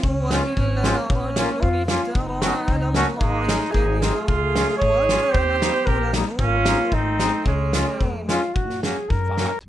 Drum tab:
HH |--p---p-|--p---p-|--p---p-|--p---p-|
SD |--o---o-|--o---o-|--o---o-|--oo--o-|
BD |o---o---|o---o---|o---o---|o---o---|

HH |--p---p-|--p---p-|--p---p-|--p---p-|
SD |--oo--o-|--o---o-|--o---o-|--o---o-|
BD |o---o---|o---o---|o---o---|o---o---|

HH |--------|
SD |-oo---o-|
BD |o---o---|